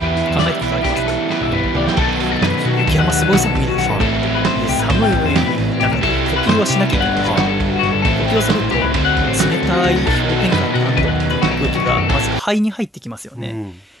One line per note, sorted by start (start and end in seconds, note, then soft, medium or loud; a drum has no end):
0.00 0.21 E2 medium
0.00 1.28 E2 medium
0.00 0.13 D3 soft
0.00 0.37 E3 medium
0.00 0.17 B3 medium
0.00 0.15 E4 medium
0.00 0.60 E4 medium
0.00 0.14 G4 medium
0.05 0.28 B4 medium
0.14 1.05 E3 medium
0.14 0.38 E4 medium
0.14 0.39 G4 medium
0.14 closed hi-hat soft
0.18 0.38 B3 soft
0.28 0.47 E2 medium
0.28 0.39 C5 medium
0.38 0.83 E3 medium
0.38 1.97 G3 medium
0.38 0.62 B3 medium
0.38 0.62 E4 medium
0.38 0.60 G4 medium
0.38 0.49 D5 medium
0.38 snare medium
0.38 closed hi-hat medium
0.49 0.72 E5 medium
0.61 0.80 B1 medium
0.61 0.83 B3 medium
0.61 1.94 E4 soft
0.61 0.83 E4 medium
0.61 0.84 G4 medium
0.61 closed hi-hat medium
0.72 0.82 B4 medium
0.82 1.28 E3 medium
0.82 1.28 B3 medium
0.82 1.94 D4 medium
0.82 1.29 E4 medium
0.82 0.96 G4 medium
0.82 1.30 G4 medium
0.82 kick medium
0.82 snare soft
0.82 closed hi-hat medium
0.96 1.15 B1 medium
0.96 1.07 B4 medium
1.07 1.94 E3 medium
1.07 1.31 A4 medium
1.07 closed hi-hat medium
1.29 1.52 F#2 medium
1.29 1.73 E3 medium
1.29 1.53 B3 medium
1.29 1.52 E4 medium
1.29 1.50 G4 medium
1.29 1.41 B4 medium
1.29 snare soft
1.41 1.59 B1 medium
1.41 1.53 E5 medium
1.41 high tom soft
1.50 1.73 G2 medium
1.50 1.74 E4 medium
1.50 1.75 G4 medium
1.50 1.75 B4 medium
1.50 mid tom medium
1.54 1.74 B3 soft
1.64 kick medium
1.74 1.84 C2 medium
1.74 1.97 A2 medium
1.74 1.95 E3 medium
1.74 1.96 B3 medium
1.74 1.96 E4 medium
1.74 1.96 G4 medium
1.74 1.87 D5 medium
1.74 floor tom medium
1.87 1.98 G5 medium
1.87 snare medium
1.96 2.34 B1 medium
1.96 3.98 B2 loud
1.96 3.98 D#3 medium
1.96 3.99 F#3 medium
1.96 3.99 B3 loud
1.96 3.99 D#4 medium
1.96 2.20 A4 medium
1.96 4.00 A4 loud
1.96 kick loud
1.96 crash loud
2.20 2.32 F#4 medium
2.20 snare soft
2.20 ride medium
2.32 2.42 A4 medium
2.42 2.51 F#2 loud
2.42 2.65 B4 medium
2.42 snare loud
2.42 ride loud
2.65 2.83 B2 medium
2.65 2.77 F#4 medium
2.65 ride medium
2.77 2.88 A4 medium
2.87 3.24 D#2 medium
2.87 2.99 B4 medium
2.87 kick loud
2.87 ride loud
2.99 3.21 F#5 medium
3.10 ride medium
3.22 3.33 B4 medium
3.32 3.69 B1 medium
3.32 3.44 F#4 medium
3.32 snare loud
3.32 ride medium
3.45 3.67 A4 medium
3.55 kick medium
3.55 ride medium
3.68 3.77 F#4 medium
3.75 3.86 B1 medium
3.75 3.89 F#4 medium
3.75 snare soft
3.75 ride medium
3.88 3.98 G#1 medium
3.88 4.00 A4 medium
3.99 4.46 A1 loud
3.99 6.01 A2 medium
3.99 6.01 E3 loud
3.99 6.01 A3 loud
3.99 6.01 C4 loud
3.99 6.02 E4 loud
3.99 4.24 A4 medium
3.99 kick loud
3.99 ride medium
4.23 4.35 G4 medium
4.23 ride medium
4.35 4.45 B4 medium
4.45 4.68 C5 medium
4.45 snare loud
4.45 ride loud
4.56 4.65 A1 medium
4.67 4.77 C2 medium
4.67 4.80 G4 medium
4.67 snare soft
4.67 ride medium
4.78 4.88 A1 medium
4.78 4.90 B4 medium
4.90 5.18 A2 loud
4.90 5.02 C5 medium
4.90 kick loud
4.90 ride loud
5.02 5.24 G5 medium
5.12 kick medium
5.12 ride medium
5.24 5.43 E2 medium
5.24 5.36 C5 medium
5.36 5.47 G4 medium
5.36 snare loud
5.36 ride loud
5.47 5.70 B4 medium
5.58 5.67 A1 loud
5.58 snare soft
5.58 ride medium
5.70 5.79 G4 medium
5.80 5.90 A1 medium
5.80 5.92 G4 medium
5.80 ride medium
5.92 6.01 B1 medium
5.92 6.02 A4 medium
6.01 6.40 C2 loud
6.01 6.90 C3 medium
6.01 6.91 G3 loud
6.01 6.91 C4 loud
6.01 6.91 E4 loud
6.01 6.26 A4 medium
6.01 kick loud
6.01 ride loud
6.26 6.37 G4 medium
6.26 ride medium
6.36 6.47 B4 medium
6.47 6.57 G2 loud
6.47 6.70 C5 medium
6.47 snare loud
6.47 ride loud
6.68 6.88 C3 loud
6.68 6.80 G4 medium
6.68 ride medium
6.80 6.90 A4 medium
6.90 7.30 G1 loud
6.90 8.03 G2 loud
6.90 8.04 D3 medium
6.90 8.04 G3 loud
6.90 7.02 B4 medium
6.90 kick loud
6.90 snare soft
6.90 ride loud
6.94 8.04 B3 medium
6.94 8.04 D4 loud
7.01 7.24 F#5 medium
7.16 snare soft
7.16 ride medium
7.24 7.37 B4 medium
7.36 7.74 G1 medium
7.36 7.47 F#4 medium
7.36 snare loud
7.36 ride loud
7.47 7.69 A4 medium
7.60 kick medium
7.60 ride medium
7.69 7.78 F#4 medium
7.79 7.92 G1 medium
7.79 7.91 F#4 medium
7.79 ride medium
7.83 snare soft
7.92 8.03 G1 medium
7.92 8.01 A4 medium
8.02 8.51 A1 loud
8.02 8.93 A2 loud
8.02 8.93 E3 medium
8.02 8.94 A3 loud
8.02 8.94 C4 loud
8.02 8.26 A4 medium
8.02 kick loud
8.02 ride medium
8.07 8.94 E4 loud
8.26 8.38 G4 medium
8.26 snare soft
8.26 ride medium
8.37 8.49 B4 medium
8.49 8.72 C5 medium
8.49 snare loud
8.49 ride loud
8.60 8.70 A1 medium
8.71 8.82 C2 medium
8.71 8.83 G4 medium
8.71 snare soft
8.71 ride medium
8.82 8.93 C#2 medium
8.82 8.93 B4 medium
8.93 9.22 D2 loud
8.93 10.05 D3 loud
8.93 10.07 A3 loud
8.93 10.06 C4 loud
8.93 10.06 F#4 loud
8.93 9.04 C5 medium
8.93 kick loud
8.93 ride loud
9.05 9.28 F#5 medium
9.16 kick medium
9.16 snare soft
9.16 ride medium
9.28 9.46 A1 medium
9.28 9.39 C5 medium
9.39 9.51 F#4 medium
9.39 snare loud
9.39 ride loud
9.52 9.72 A4 medium
9.62 9.71 D2 loud
9.62 snare soft
9.62 ride medium
9.73 9.83 F#4 medium
9.84 9.93 D2 medium
9.84 9.96 F#4 medium
9.84 ride medium
9.96 10.05 C2 medium
9.96 10.05 A4 medium
10.06 10.44 B1 loud
10.06 12.07 B2 medium
10.06 12.08 D#3 loud
10.06 12.08 F#3 medium
10.06 12.08 B3 loud
10.06 12.09 D#4 loud
10.06 10.29 A4 medium
10.06 12.09 A4 loud
10.06 kick loud
10.06 crash medium
10.29 10.41 F#4 medium
10.29 ride medium
10.41 10.51 A4 medium
10.51 10.62 F#2 loud
10.51 10.74 B4 medium
10.51 snare loud
10.51 ride loud
10.74 10.93 B2 medium
10.74 10.86 F#4 medium
10.74 ride medium
10.86 10.97 A4 medium
10.97 11.34 D#2 medium
10.97 11.08 B4 medium
10.97 kick loud
10.97 ride loud
11.08 11.30 F#5 medium
11.20 ride medium
11.31 11.42 B4 medium
11.42 11.79 B1 medium
11.42 11.52 F#4 medium
11.42 snare loud
11.42 ride loud
11.52 11.75 A4 medium
11.64 kick medium
11.64 ride medium
11.75 11.85 F#4 medium
11.86 11.96 B1 medium
11.86 11.98 F#4 medium
11.86 ride medium
11.97 12.07 F#2 medium
11.97 12.08 A4 medium
12.08 12.39 A1 loud
12.08 12.39 A2 loud
12.08 12.39 E3 loud
12.08 12.39 A3 loud
12.08 12.39 C4 loud
12.08 12.39 E4 loud
12.08 12.32 A4 medium
12.08 kick loud
12.08 ride medium
12.32 12.39 G4 medium
12.32 ride medium